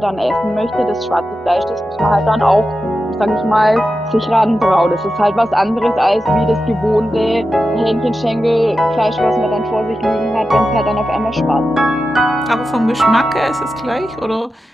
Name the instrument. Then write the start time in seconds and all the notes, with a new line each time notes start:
grand piano
Already playing: F#3 G#3 C#4 F#4 G#4 C#5 E5 G#5
0.30 B4 E5 G#5 B5
0.73 F#4 B4 D#5 F#5
1.55 G#4 C#5 E5 G#5
1.99 D#2 A#4 D#5 F#5 A#5
2.39 G#4 C#5 E5 G#5
2.83 F#3 A#3 C#4 F#4
3.28 A#4 D#5 F#5 A#5
3.76 D#5 G#5 B5 D#6
4.62 C#5 F#5 A#5 C#6
5.82 B4 E5 G#5 B5
6.26 D#2 A#4 D#5 F#5 A#5
7.12 F#3 G#3 C#4 E4
7.52 G#4 C#5 E5 G#5
8.78 B4 E5 G#5 B5
9.18 F#4 B4 D#5 F#5
10.03 G#4 C#5 E5 G#5
10.50 C#2 C#5 F#5 A#5 C#6
11.36 E3 B3 C#4 D#4
11.76 G#5 C#6 E6 G#6
12.15 F#5 B5 D#6 F#6
13.00 E5 A#5 C#6 E6